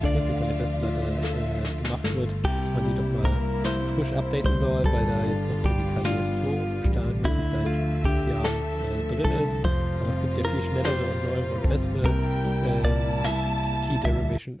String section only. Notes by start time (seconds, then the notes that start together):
Already playing: D3 F3 F4
0.03 A3
2.44 C3 G3 A#3 E4
4.85 D3 B3 F4
7.24 F3 A3 E5
9.65 C3 G3 F4
12.04 A#3 E4